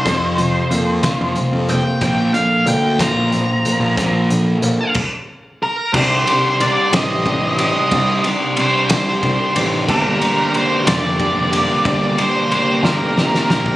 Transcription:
<<
  \new Staff \with { instrumentName = "Lead electric guitar" } { \time 6/8 \key c \minor \tempo 4. = 61 c''2 r8 g''8 | g''8 f''8 g''8 bes''4.~ | bes''4. r4 bes'8 | c''4 d''8 ees''4 ees''8~ |
ees''8 r8 c''8 c''4 r8 | bes'4 c''8 d''4. | d''8 c''8 c''8 bes'4 bes'8 | }
  \new Staff \with { instrumentName = "Transistor combo organ" } { \time 6/8 \key c \minor << { r2. | r2. | r2. | c'''2.~ |
c'''2. | <g' bes''>2.~ | <g' bes''>2. | } \\ { r2. | r2. | r2. | c''2.~ |
c''2.~ | c''2. | c''2. | } >> }
  \new Staff \with { instrumentName = "Clean electric guitar" } { \time 6/8 \key c \minor f,8 f8 bes8 f'8 c'8 bes8 | bes,8 d8 bes8 f'8 c'8 bes8 | bes,8 d8 bes8 r4. | <c ees g d' g'>8 <g d' g'>4 <c ees g d' g'>8 <ees g d' g'>8 <g d' g'>8 |
<c ees g d' g'>8 <g d' g'>4 <c ees g d' g'>8 <ees g d' g'>8 <g d' g'>8 | <g, d g bes d' g'>8 <g bes d' g'>4 <g, d g bes d' g'>8 <g bes d' g'>8 <g bes d' g'>8 | <g, d g bes d' g'>8 <g bes d' g'>4 <g, d g bes d' g'>8 <g bes d' g'>8 <g bes d' g'>8 | }
  \new Staff \with { instrumentName = "Distorted electric guitar" } { \clef bass \time 6/8 \key c \minor <f, c f>8 <f, c>8 r8 <f, c f>8 <f, c>8 <f, c>8 | <bes, f bes>8 <bes, f>8 r8 <bes, f bes>8 <bes, f>8 <bes, f>8 | <bes, f bes>8 <bes, f>8 r2 | <c g c'>8 <g c'>8 <c g c'>8 <g c'>8 <c g c'>8 <g c'>8 |
<c g c'>8 <g c'>8 <c g c'>8 <g c'>8 <c g c'>8 <g c' ees'>8 | <g, d g bes d'>8 <g bes d'>8 <d g bes d'>8 <g bes d'>8 <d g bes d'>8 <g bes d'>8 | <g, d g bes d'>8 <g bes d'>8 <d g bes d'>8 <g bes d'>8 <d g bes d'>8 <g d'>8 | }
  \new Staff \with { instrumentName = "Picked electric bass" } { \clef bass \time 6/8 \key c \minor f,4 f,8 r16 f,16 r16 f,8 r16 | bes,,8 r8 d,8. bes,,8 r8 bes,,16 | bes,,4 bes,,16 r4. r16 | c,8 r4 a,,8. a,,8 r16 |
c,8 r4 c,8 c,16 r16 a,,8 | g,,8 r4 f,,8. f,,8 r16 | g,,8 r4 g,,8 g,,16 r16 bes,,8 | }
  \new DrumStaff \with { instrumentName = "Drums" } \drummode { \time 6/8 <hh bd>8 hh8 hh8 <hh bd sn>8 hh8 hh8 | <hh bd>8 hh8 hh8 <hh bd sn>8 hh8 hh8 | <hh bd>8 hh8 hh8 <cymc bd>4. | <cymc bd>8 cymr8 cymr8 <cymr sn>8 <bd cymr>8 cymr8 |
<bd cymr>8 cymr8 cymr8 <cymr sn>8 <bd cymr>8 cymr8 | <cymc bd>8 cymr8 cymr8 <cymr sn>8 <bd cymr>8 cymr8 | <bd cymr>8 cymr8 cymr8 sn8 sn16 sn16 sn16 bd16 | }
>>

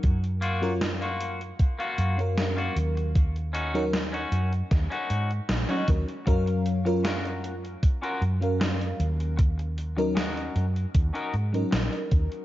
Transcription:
<<
  \new Staff \with { instrumentName = "Clean electric guitar" } { \time 4/4 \key fis \major \tempo 4 = 77 r8 <ais eis' fis'>8 r16 <ais eis' fis'>8 r8 <ais eis' fis'>8 r8 <ais eis' fis'>16 r8 | r8 <cis' dis' fis'>8 r16 <cis' dis' fis'>8 r8 <cis' dis' fis'>8 r8 <cis' dis' fis'>16 r8 | r4 <cis' eis' fis' ais'>8 r8. <cis' eis' fis' ais'>16 r4. | r4 <cis' dis' fis' ais'>8 r8. <cis' dis' fis' ais'>16 r4. | }
  \new Staff \with { instrumentName = "FM electric piano" } { \time 4/4 \key fis \major r8. <fis cis' eis' ais'>16 r4. r16 <fis cis' ais' eis''>4~ <fis cis' ais' eis''>16 | r8. <fis cis' dis' ais'>16 r2 r16 <fis cis' dis' dis''>16 <fis dis' ais'>16 r16 | <fis cis' ais' eis''>8. <fis cis' eis' ais'>16 r4. r16 <fis cis' ais' eis''>4~ <fis cis' ais' eis''>16 | r8. <fis cis' dis' ais'>16 r4. r16 <fis cis' dis' ais'>4~ <fis cis' dis' ais'>16 | }
  \new Staff \with { instrumentName = "Fretless electric bass" } { \clef bass \time 4/4 \key fis \major fis,2 r8 fis,4 dis,8~ | dis,4. fis,8 dis,8 gis,8 ais,,8 dis,8 | fis,2 r8 fis,4 dis,8~ | dis,4. fis,8 dis,8 gis,8 ais,,8 dis,8 | }
  \new DrumStaff \with { instrumentName = "Drums" } \drummode { \time 4/4 <hh bd>16 hh16 hh16 hh16 <hh sn>16 hh16 hh16 hh16 <hh bd>16 hh16 hh16 hh16 <hh sn>16 hh16 hh16 hh16 | <hh bd>16 hh16 hh16 hh16 <hh sn>16 hh16 hh16 hh16 <hh bd sn>16 hh16 hh16 hh16 <hh sn>16 hh16 <hh bd>16 hh16 | <hh bd>16 hh16 hh16 hh16 <hh sn>16 hh16 hh16 hh16 <hh bd>16 hh16 hh16 hh16 <hh sn>16 hh16 hh16 hh16 | <hh bd>16 hh16 hh16 hh16 <hh sn>16 hh16 hh16 hh16 <hh bd>16 hh16 hh16 hh16 <hh sn>16 hh16 <hh bd>16 hh16 | }
>>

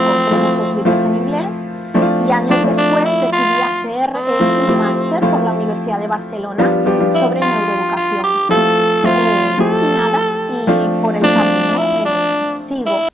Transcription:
<<
  \new Staff \with { instrumentName = "Tenor saxophone" } { \time 4/4 \key f \lydian \tempo 4 = 110 c'4. r2 r8 | r8 d'8 d'8 e'8 f'4 r8 c'8~ | c'4. r2 r8 | r4 e'8 f'4 f'8 g'8 a'8~ |
a'8 f'4 a'2 r8 | r8 d'4 e'8 d'4 r8 e'8 | }
  \new Staff \with { instrumentName = "Grand piano" } { \time 4/4 \key f \lydian <f a c' e' f'>16 r16 <f a c' e' f'>8. r16 <f a c' e' f'>4. r8 <f a c' d' e' f'>8~ | <f a c' d' e' f'>16 r16 <f a c' d' f'>16 <f a c' d' e' f'>4. r4. r16 | <f a c' e' f'>8 <f a c' e' g'>8. r16 <f a c' e' f'>4. r4 | <f g b d' f'>8 <f g b d' g'>16 <f g b d' f'>4. r4 r16 <f g a c' e' f'>8~ |
<f g a c' e' f'>16 r16 <f a c' f' e''>8. r16 <f a c' e' g'>4. r8 <f a c' d' f'>8~ | <f a c' d' f'>16 r16 <f a c' d' f'>16 <f a c' d' f'>4. r4. r16 | }
>>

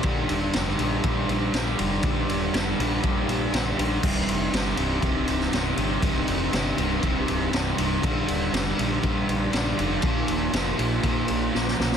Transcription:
<<
  \new Staff \with { instrumentName = "Distorted electric guitar" } { \clef bass \time 4/4 \key g \phrygian \tempo 4 = 120 <g, d g>4 <g, d g>8 <g, d g>8 <g, d g>4 <g, d g>8 <g, d g>8 | <g, d g>4 <g, d g>8 <g, d g>8 <g, d g>4 <g, d g>8 <g, d g>8 | <c, g, c>4 <c, g, c>8 <c, g, c>8 <c, g, c>4 <c, g, c>8 <c, g, c>8 | <c, g, c>4 <c, g, c>8 <c, g, c>8 <c, g, c>4 <c, g, c>8 <c, g, c>8 |
<g, d g>4 <g, d g>8 <g, d g>8 <g, d g>4 <g, d g>8 <g, d g>8 | <bes, f bes>4 <bes, f bes>8 <bes, f bes>8 <bes, f bes>4 <bes, f bes>8 <bes, f bes>8 | }
  \new Staff \with { instrumentName = "Overdriven electric guitar" } { \clef bass \time 4/4 \key g \phrygian <g, d g>4 <g, d g>8 <g, d g>8 <g, d g>4 <g, d g>8 <g, d g>8 | <g, d g>4 <g, d g>8 <g, d g>8 <g, d g>4 <g, d g>8 <g, d g>8 | <c, g, c>4 <c, g, c>8 <c, g, c>8 <c, g, c>4 <c, g, c>8 <c, g, c>8 | <c, g, c>4 <c, g, c>8 <c, g, c>8 <c, g, c>4 <c, g, c>8 <c, g, c>8 |
<g, d g>4 <g, d g>8 <g, d g>8 <g, d g>4 <g, d g>8 <g, d g>8 | <bes, f bes>4 <bes, f bes>8 <bes, f bes>8 <bes, f bes>4 <bes, f bes>8 <bes, f bes>8 | }
  \new Staff \with { instrumentName = "Picked electric bass" } { \clef bass \time 4/4 \key g \phrygian bes,,8 ees,,8 f,,8 bes,,8 bes,,8 bes,,8 bes,,8 f,,8 | bes,,8 ees,,8 f,,8 bes,,8 bes,,8 bes,,8 bes,,8 bes,,8 | c,,8 f,,8 g,,8 c,,8 c,,8 c,,8 c,,8 g,,8 | c,,8 f,,8 g,,8 c,,8 c,,8 c,,8 c,,8 c,,8 |
bes,,8 ees,,8 f,,8 bes,,8 bes,,8 bes,,8 bes,,8 f,,8 | bes,,8 ees,,8 f,,8 bes,,8 bes,,8 bes,,8 bes,,8 b,,8 | }
  \new DrumStaff \with { instrumentName = "Drums" } \drummode { \time 4/4 <bd cymr>8 cymr8 <cymr sn>8 cymr8 <bd cymr>8 cymr8 <cymr sn>8 cymr8 | <bd cymr>8 cymr8 <cymr sn>8 cymr8 <bd cymr>8 cymr8 <cymr sn>8 cymr8 | <cymc bd>8 cymr8 <cymr sn>8 cymr8 <bd cymr>8 cymr16 sn16 <cymr sn>8 cymr8 | <bd cymr>8 cymr8 <cymr sn>8 cymr8 <bd cymr>8 cymr8 <cymr sn>8 cymr8 |
<bd cymr>8 cymr8 <cymr sn>8 cymr8 <bd cymr>8 cymr8 <cymr sn>8 cymr8 | <bd cymr>8 cymr8 <cymr sn>8 cymr8 <bd cymr>8 cymr8 sn16 sn16 sn16 sn16 | }
>>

